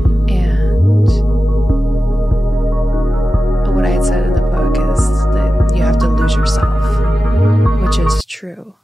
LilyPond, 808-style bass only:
\new Staff \with { instrumentName = "808-style bass" } { \clef bass \time 4/4 \key gis \minor \tempo 4 = 146 gis,,4.~ gis,,16 gis,8. gis,,4. | dis,,4. dis,,2~ dis,,8 | dis,,2~ dis,,8 dis,,4. | gis,,4. gis,,2~ gis,,8 |
gis,,4.~ gis,,16 gis,8. gis,,4. | }